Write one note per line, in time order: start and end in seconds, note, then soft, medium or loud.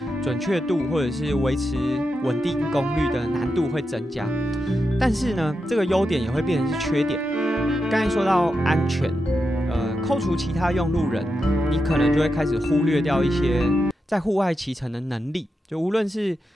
0.07 0.30 G1 medium
0.07 0.49 B3 medium
0.07 0.46 D4 medium
0.45 0.58 E4 medium
0.56 0.77 D4 medium
0.56 0.94 D4 medium
0.79 1.26 D2 medium
0.79 1.22 B3 medium
0.92 1.06 B3 medium
1.05 1.30 A3 medium
1.27 1.74 C2 medium
1.27 1.78 G3 medium
1.27 1.49 D4 medium
1.51 1.73 D4 medium
1.76 1.99 D2 medium
1.76 2.18 D4 medium
1.76 2.15 D4 medium
2.13 2.27 C4 medium
2.24 2.63 D4 medium
2.24 2.46 F4 medium
2.49 2.95 A1 medium
2.49 2.91 D4 medium
2.62 2.76 E4 medium
2.75 3.11 F4 medium
2.97 3.43 D2 loud
2.97 3.18 F4 medium
3.10 3.21 D4 medium
3.22 3.48 C4 medium
3.22 3.43 F4 medium
3.46 3.69 E2 medium
3.46 3.95 B3 medium
3.46 3.88 E4 medium
3.94 4.15 G4 medium
4.19 4.64 B1 medium
4.19 4.87 D4 medium
4.19 4.61 E4 medium
4.67 5.13 B1 loud
4.67 4.88 G4 medium
4.91 5.12 G4 medium
5.15 5.38 A1 loud
5.15 5.54 G3 medium
5.15 5.57 C4 medium
5.52 5.65 F3 medium
5.63 5.87 G3 medium
5.63 5.84 E4 medium
5.88 6.34 E2 medium
5.88 6.27 A3 medium
5.88 6.30 C4 medium
6.25 6.38 B3 medium
6.35 6.82 A1 loud
6.35 6.74 C4 loud
6.35 6.57 E4 medium
6.59 6.81 E4 medium
6.73 6.87 E4 loud
6.84 7.08 D2 medium
6.84 7.26 D4 medium
6.84 8.06 D4 loud
7.32 7.70 A3 medium
7.32 7.54 F4 medium
7.57 8.03 A1 medium
7.57 7.99 D4 medium
7.68 7.81 C4 loud
7.81 8.50 A3 medium
8.05 8.51 D2 loud
8.05 8.26 F4 medium
8.29 8.50 F4 medium
8.53 9.22 F2 loud
8.53 8.99 C3 loud
8.53 8.95 C4 medium
9.01 9.23 E4 medium
9.26 9.72 C2 medium
9.26 9.76 B2 medium
9.26 9.68 C5 medium
9.75 10.20 G2 loud
9.75 10.25 A2 medium
9.75 9.96 E4 medium
9.98 10.19 E4 medium
10.23 10.91 C2 loud
10.23 10.95 G2 loud
10.23 10.65 C4 loud
10.71 10.92 E4 medium
10.95 11.41 G2 loud
10.95 11.20 A2 medium
10.95 11.37 C4 medium
11.19 11.45 B2 loud
11.43 11.89 C2 loud
11.43 11.80 D3 loud
11.43 11.64 E4 medium
11.67 11.88 E4 medium
11.91 12.60 G1 loud
11.91 12.36 D3 loud
11.91 12.33 D4 medium
12.40 12.61 F4 medium
12.64 13.10 D2 medium
12.64 13.14 E3 loud
12.64 13.06 D4 medium
13.11 13.58 C2 loud
13.11 13.63 F3 loud
13.11 13.33 F4 medium
13.36 13.57 F4 medium
13.61 13.91 D2 loud
13.61 13.91 G3 loud
13.61 13.91 D4 loud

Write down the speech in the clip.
准确度或者是维持稳定功率的难度会增加，但是呢，这个优点也会变成是缺点。刚才说到安全，呃，扣除其他用路人，你可能就会开始忽略掉一些在户外骑乘的能力，就无论是